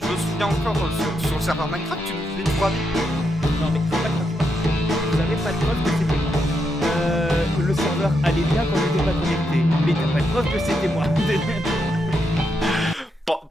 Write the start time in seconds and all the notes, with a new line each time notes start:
0.01 A1 A2 E3 A3, snare, closed hi-hat
0.26 closed hi-hat
0.38 snare
0.50 F2 F3 C4 F4, kick, closed hi-hat
0.74 A2 A3 E4 A4, kick, closed hi-hat
0.99 A1 A2 E3, snare, closed hi-hat
1.23 A1 A2 E3 A3, kick, closed hi-hat
1.49 D3 A3 D4
1.73 A2 E3 A3
1.97 G3 D4 G4
2.44 A1 A2 E3 A3 A4 E5 C6, kick, crash
2.94 C2 C3 G3 C4, snare, open hi-hat
3.19 A1 A2 E3
3.43 D2 D3 A3 D4, kick, open hi-hat
3.67 A1 A2 E3
3.91 C2 C3 G3 C4, snare, open hi-hat
4.15 A1 A2 E3
4.40 A1 A2 E3 A3, kick, open hi-hat
4.64 A2 A3 E4 A4, kick
4.89 snare, open hi-hat
5.12 A1 A2 E3 A3, kick
5.37 open hi-hat
5.61 B1 B2 F#3 B3, kick
5.85 A1 A2 E3, snare, open hi-hat
6.09 D2 D3 A3 D4, kick
6.31 D2 D3 A3 D4 A4 D5 D6, kick, open hi-hat
6.81 F2 F3 C4 F4, snare, open hi-hat
7.05 D2 D3 A3
7.29 G2 G3 D4 G4, kick, open hi-hat
7.53 D2 D3 A3
7.77 F2 F3 C4 F4, snare, open hi-hat
8.01 D2 D3 A3
8.25 D2 D3 A3 D4, kick, open hi-hat
8.50 D3 D4 A4 D5, kick
8.75 snare, open hi-hat
8.98 D2 D3 A3 D4, kick
9.21 F2 F3 C4 F4 C5 C6, snare
9.47 high tom
9.70 D2 D3 A3 D4 A4 D5 D6, mid tom
9.83 mid tom
9.95 C3 C4 G4 C5, floor tom
10.08 floor tom
10.18 A1 A2 E3 A3, kick, open hi-hat
10.44 D5, kick
10.67 C2 C3 G3 C4, snare, open hi-hat
10.92 A1 A2 E3
11.04 kick
11.16 D2 D3 A3 D4 A4, kick, open hi-hat
11.32 A4
11.39 A1 A2 E3 C5
11.64 C2 C3 G3 C4 A4, snare, open hi-hat
11.88 A1 A2 E3
12.13 A1 A2 E3 A3, kick, open hi-hat
12.37 A2 A3 E4 A4 G5, kick
12.61 snare, open hi-hat
12.84 A1 A2 E3 A3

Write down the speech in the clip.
je me souviens encore euh, sur, sur le serveur Minecraft, tu nous faisais tout ramer. Non, mais je vois pas de quoi tu parles. Vous avez pas de preuve que c'était moi. Euh, le serveur allait bien quand j'étais pas connecté, mais t'as pas de preuve que c'était moi. Pe-